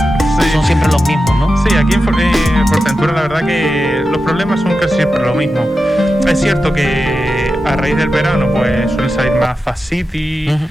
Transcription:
Already playing: synth keys D3 F3, harp F5 C6 D6
0.00 808-style bass D2, synth keys A3, harp G5
0.10 808-style bass D1
0.20 808-style bass D1, synth keys D4, harp A5, cross-stick, closed hi-hat
0.41 harp A#5, snare, clap, closed hi-hat
0.53 808-style bass F1
0.63 808-style bass D2, harp A5
0.84 808-style bass D2, synth keys F3, closed hi-hat
0.91 closed hi-hat
0.98 closed hi-hat
1.05 synth keys A3, harp A#5, closed hi-hat
1.27 808-style bass G1, synth keys D3, harp C6, closed hi-hat
1.48 synth keys G3, harp D6
1.70 synth keys A3, harp D#6, closed hi-hat
1.91 synth keys A#3, closed hi-hat
2.13 808-style bass A#1, harp C6
2.29 808-style bass G1
2.34 harp D6, snare, clap
2.46 808-style bass G1, closed hi-hat
2.55 synth keys G3, harp A#5
2.67 808-style bass G2, closed hi-hat
2.74 synth keys A3, cross-stick, closed hi-hat
2.81 closed hi-hat
2.89 closed hi-hat
2.98 synth keys D3, harp F4
3.20 synth keys F3
3.41 synth keys A3, harp G4
3.63 synth keys D4, harp A4
3.84 harp A#4
4.06 harp A4
4.27 synth keys F3
4.48 synth keys A3, harp A#4
4.70 synth keys D#3, harp C5
4.91 synth keys G3, harp D5
5.12 synth keys C4, harp D#5
5.34 synth keys D#4
5.55 harp C5
5.77 harp D5
5.98 synth keys G3, harp C5
6.20 synth keys C4
6.41 synth keys D3, harp F4
6.62 synth keys F3
6.84 synth keys A3, harp G4
7.05 synth keys D4, harp A4
7.27 harp A#4
7.49 harp A4
7.70 synth keys F3
7.91 synth keys A3, harp A#4
8.13 synth keys D3, harp C5, swell
8.34 synth keys G3, harp D5
8.55 synth keys A3, harp D#5
8.77 synth keys A#3
8.98 harp C5
9.20 harp D5
9.41 synth keys G3, harp A#4

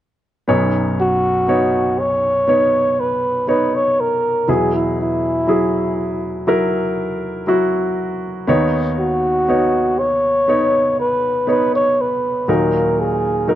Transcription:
0.48 grand piano B1 F#2 B3 D#4 C#5
1.00 flugelhorn F#4
1.48 grand piano B3 D#4 C#5
2.00 flugelhorn C#5
2.48 grand piano B3 D#4 C#5
3.00 flugelhorn B4
3.47 grand piano B3 D#4 C#5, flugelhorn B4
3.75 flugelhorn C#5
4.00 flugelhorn A#4
4.48 grand piano E2 B2 F#3 E4 G#4, flugelhorn G#4
4.75 flugelhorn E4
5.02 flugelhorn E4
5.47 grand piano F#3 E4 G#4
6.47 grand piano F#3 E4 A#4
7.47 grand piano F#3 E4 F#4
8.47 grand piano D#2 D#3 B3 D#4 C#5
9.00 flugelhorn F#4
9.48 grand piano B3 D#4 C#5
9.99 flugelhorn C#5
10.48 grand piano B3 D#4 C#5
11.00 flugelhorn B4
11.47 grand piano B3 D#4 C#5, flugelhorn B4
11.76 flugelhorn C#5
12.01 flugelhorn B4
12.48 grand piano D#2 A#2 F#3 D#4 A#4, flugelhorn A#4
13.00 flugelhorn G#4
13.47 grand piano F#3 D#4 A#4, flugelhorn A#4

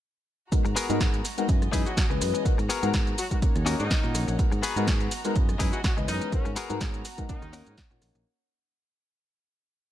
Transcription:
0.52 grand piano G#3 B3 D#4 F#4 A#4, string section B3 F#4 A#5, muted fingered electric bass stroke, kick, closed hi-hat, shaker
0.65 fingered electric bass G#2, muted clean electric guitar stroke, closed hi-hat, shaker
0.76 clean electric guitar B3 F#4 G#4 A#4, open hi-hat, shaker
0.89 fingered electric bass G#2, grand piano G#3 B3 D#4 F#4 A#4, closed hi-hat, shaker
1.00 kick, snare, closed hi-hat, shaker
1.14 closed hi-hat, shaker
1.25 open hi-hat, shaker
1.37 grand piano G#3 B3 D#4 F#4 A#4, closed hi-hat, shaker
1.48 fingered electric bass F#2, string section E3 D#5 G#5, grand piano G#3 D#4 E4 B4, kick, closed hi-hat, shaker
1.62 cross-stick, closed hi-hat, shaker
1.72 fingered electric bass F#2, grand piano G#3 C#4 D#4 E4 B4, clean electric guitar D#4 E4 G#4 B4, kick, open hi-hat, shaker
1.86 horn section F#3 F#4, closed hi-hat, shaker
1.97 horn section F#3 F#4, kick, snare, closed hi-hat, shaker
2.10 fingered electric bass C#2, grand piano E3 G#3 C#4 B4 D#5, muted clean electric guitar stroke, shaker
2.21 fingered electric bass F#2, muted clean electric guitar stroke, cross-stick, open hi-hat, shaker
2.34 muted clean electric guitar stroke, closed hi-hat, shaker
2.45 grand piano G#3 B3 D#4 F#4 A#4, string section F#4 A#5, muted fingered electric bass stroke, kick, closed hi-hat, shaker
2.58 fingered electric bass G#2, muted clean electric guitar stroke, closed hi-hat, shaker
2.69 clean electric guitar B3 F#4 G#4 A#4, open hi-hat, shaker
2.82 fingered electric bass G#2, grand piano G#3 B3 D#4 F#4 A#4, closed hi-hat, shaker
2.94 kick, snare, closed hi-hat, shaker
3.07 closed hi-hat, shaker
3.18 horn section F#3 F#4, open hi-hat, shaker
3.31 horn section F#3 F#4, grand piano G#3 B3 D#4 F#4 A#4, kick, closed hi-hat, shaker
3.42 grand piano A#3 C#4 D#4 F#4 A#4, string section D#4 C#5 F#5, kick, closed hi-hat, shaker
3.56 fingered electric bass D#2, cross-stick, closed hi-hat, shaker
3.66 grand piano A#3 C#4 D#4 F#4 A#4, clean electric guitar C#4 D#4 F#4 A#4, open hi-hat, shaker
3.79 fingered electric bass G#2, horn section D#3 D#4, closed hi-hat, shaker
3.91 kick, snare, closed hi-hat, shaker
4.03 fingered electric bass A#2, grand piano A#3 C#4 D#4 F#4 A#4, muted clean electric guitar stroke, shaker
4.15 fingered electric bass A#1, muted clean electric guitar stroke, cross-stick, open hi-hat, shaker
4.28 fingered electric bass A#1, muted clean electric guitar stroke, closed hi-hat, shaker
4.39 grand piano G#3 B3 D#4 F#4 A#4, string section B3 F#4 A#5, muted fingered electric bass stroke, kick, closed hi-hat, shaker
4.52 fingered electric bass G#2, muted clean electric guitar stroke, closed hi-hat, shaker
4.63 clean electric guitar B3 F#4 G#4 B4, open hi-hat, shaker
4.76 fingered electric bass G#2, grand piano G#3 B3 D#4 F#4 A#4, closed hi-hat, shaker
4.87 kick, snare, closed hi-hat, shaker
5.00 closed hi-hat, shaker
5.11 open hi-hat, shaker
5.24 grand piano G#3 B3 D#4 F#4 A#4, closed hi-hat, shaker
5.35 fingered electric bass F#2, string section E3 D#5 G#5, grand piano G#3, kick, closed hi-hat, shaker
5.49 cross-stick, closed hi-hat, shaker
5.59 fingered electric bass F#2, grand piano G#3 C#4 D#4 E4 B4, clean electric guitar D#4 E4 G#4 B4, kick, open hi-hat, shaker
5.73 horn section F#3 F#4, closed hi-hat, shaker
5.84 horn section F#3 F#4, kick, snare, closed hi-hat, shaker
5.97 fingered electric bass C#2, grand piano E3 G#3 C#4 B4 D#5, muted clean electric guitar stroke, shaker
6.08 fingered electric bass F#2, horn section D#3 D#4, muted clean electric guitar stroke, cross-stick, open hi-hat, shaker
6.21 muted clean electric guitar stroke, closed hi-hat, shaker
6.32 horn section C#3 C#4, grand piano G#3 B3 D#4 F#4 A#4, string section F#4 A#5, muted fingered electric bass stroke, kick, closed hi-hat, shaker
6.45 fingered electric bass G#2, muted clean electric guitar stroke, closed hi-hat, shaker
6.56 clean electric guitar B3 F#4 G#4 A#4, open hi-hat, shaker
6.69 fingered electric bass G#2, grand piano G#3 B3 D#4 F#4 A#4, closed hi-hat, shaker
6.81 kick, snare, closed hi-hat, shaker
6.94 closed hi-hat, shaker
7.05 open hi-hat, shaker
7.18 grand piano G#3 B3 D#4 F#4 A#4, kick, closed hi-hat, shaker
7.29 horn section D#3 D#4, grand piano A#3 C#4 D#4 A#4, string section D#4 C#5 F#5, kick, closed hi-hat, shaker
7.42 fingered electric bass D#2, cross-stick, closed hi-hat, shaker
7.53 grand piano A#3 C#4 D#4 F#4 A#4, clean electric guitar C#4 D#4 F#4 A#4, open hi-hat, shaker
7.66 fingered electric bass G#2, closed hi-hat, shaker
7.78 kick, snare, closed hi-hat, shaker
7.90 fingered electric bass A#2, grand piano A#3 C#4 D#4 F#4 A#4, muted clean electric guitar stroke, shaker
8.02 fingered electric bass A#1, muted clean electric guitar stroke, cross-stick, open hi-hat, shaker
8.15 fingered electric bass A#1, muted clean electric guitar stroke, closed hi-hat, shaker

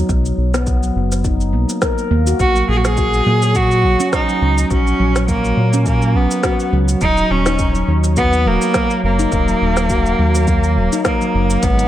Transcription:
0.09 analog synth bass B1, handpan F#3, kick, shaker
0.25 shaker
0.38 analog synth bass B1
0.54 handpan B3, snare, shaker
0.67 kick, shaker
0.83 handpan F#3, shaker
0.96 analog synth bass F#1
1.12 shaker
1.25 handpan D#4, kick, shaker
1.41 shaker
1.53 analog synth bass B1, handpan A#3
1.69 shaker
1.82 handpan A#4, kick, snare, shaker
1.98 shaker
2.11 analog synth bass D#2, handpan A#3
2.27 handpan F#4, shaker
2.40 analog synth bass A#1, cello F#4, kick, shaker
2.56 handpan F#3, shaker
2.69 analog synth bass A#1, cello G#4
2.77 cello F#4
2.85 cello G#4, snare, shaker
2.97 handpan F#4, kick, shaker
3.14 shaker
3.27 analog synth bass A#2, handpan F#3
3.42 shaker
3.55 handpan F#3, cello F#4, kick, shaker
3.71 shaker
3.84 analog synth bass A#1
4.00 handpan C#4, shaker
4.13 cello D#4, kick, snare, shaker
4.29 handpan F#3, shaker
4.42 analog synth bass C#2
4.58 shaker
4.71 analog synth bass A#1, cello C#4, handpan F#4, kick, shaker
4.87 shaker
5.00 analog synth bass A#1, handpan F#3
5.16 snare, shaker
5.28 handpan F#3, cello A#3, kick, shaker
5.45 shaker
5.57 analog synth bass A#2
5.73 handpan C#4, shaker
5.86 cello A#3, kick, shaker
6.02 handpan F#3, shaker
6.15 analog synth bass A#1, cello B3
6.31 shaker
6.43 handpan F#4, kick, snare, shaker
6.60 shaker
6.73 analog synth bass C#2, handpan F#3
6.88 shaker
7.01 analog synth bass D#1, handpan F#3, cello D#4, kick, shaker
7.17 shaker
7.30 analog synth bass D#1, cello C#4
7.46 handpan D#4, snare, shaker
7.59 kick, shaker
7.75 handpan F#3, shaker
7.88 analog synth bass D#2
8.04 shaker
8.17 cello B3, handpan F#4, kick, shaker
8.33 shaker
8.46 analog synth bass D#1, handpan F#3, cello A#3
8.62 shaker
8.74 handpan F#3, kick, snare, shaker
8.90 shaker
9.04 analog synth bass F#1, cello A#3
9.19 handpan D#4, shaker
9.32 analog synth bass D#1, kick, shaker
9.48 handpan F#3, shaker
9.62 analog synth bass D#1
9.77 snare, shaker
9.90 handpan F#4, kick, shaker
10.06 shaker
10.19 analog synth bass D#2, handpan F#3
10.35 shaker
10.48 handpan F#3, kick, shaker
10.64 shaker
10.77 analog synth bass D#1
10.93 handpan D#4, shaker
11.05 cello A#3, kick, snare, shaker
11.21 handpan F#3, shaker
11.35 analog synth bass F#1
11.50 shaker
11.63 analog synth bass G#1, handpan G#3, cello B3, kick, closed hi-hat, shaker
11.79 closed hi-hat, shaker

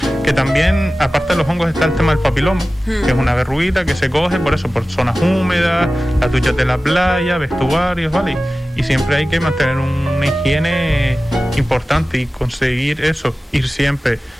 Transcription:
Already playing: upright bass A#1
0.02 upright piano C#3 G#3 A#3 E4 C#5, snare, hi-hat pedal
0.46 upright piano E5, snare
0.67 upright bass D#2, upright piano D#5, brush sweep
1.13 upright piano D5
1.31 upright piano C#5, snare, hi-hat pedal
1.74 upright piano C#3 A#3 B3 F#4 B4, snare
1.95 upright bass G#1, upright piano A#4, brush sweep
2.42 upright piano F#4
2.59 snare, hi-hat pedal
3.02 upright piano C#3 A#3 B3 F#4, snare
3.24 upright bass D#2, brush sweep
3.87 upright bass F2, snare, hi-hat pedal
4.30 upright piano E3 A3 C#4 F#4, snare
4.51 upright bass F#2, brush sweep
5.15 upright piano E3 A3 C#4 F#4, snare, hi-hat pedal
5.78 upright bass B1, upright piano D#3 B3 C#4 F#4 D#5, brush sweep
6.24 upright piano F#4
6.42 upright piano A4, snare, hi-hat pedal
6.86 upright piano C#5, muted upright bass stroke, snare
7.06 upright bass E2, upright piano B4, brush sweep
7.50 upright piano F#3 C#4 E4 G#4
7.69 snare, hi-hat pedal
8.12 upright piano F#3 C#4 E4 G#4, snare
8.33 upright bass B2, upright piano C#5, brush sweep
8.80 upright piano E4
8.97 upright bass F#2, upright piano G#4, snare, hi-hat pedal
9.40 upright piano B4, snare
9.61 upright bass F2, upright piano C5, brush sweep
10.06 upright piano D5
10.25 upright piano D#5, snare, hi-hat pedal
10.71 upright piano C#5
10.88 upright bass A#1, upright piano D5, brush sweep
11.31 upright piano F#3 A#3 D4 G#4 F#5, snare
11.52 snare, hi-hat pedal
11.73 upright bass D2
11.94 upright bass E2, snare

